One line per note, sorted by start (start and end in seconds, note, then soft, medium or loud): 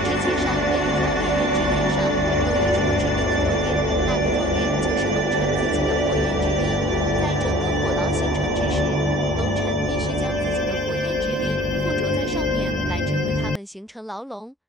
0.00 10.00 G1 medium
0.00 9.99 D2 medium
0.00 10.00 G3 medium
0.00 10.00 C4 medium
0.00 10.01 D4 medium
0.00 4.77 F#4 medium
0.00 10.00 D5 medium
4.46 9.99 G4 medium
9.99 13.55 G1 medium
9.99 13.55 D2 medium
9.99 13.55 C5 medium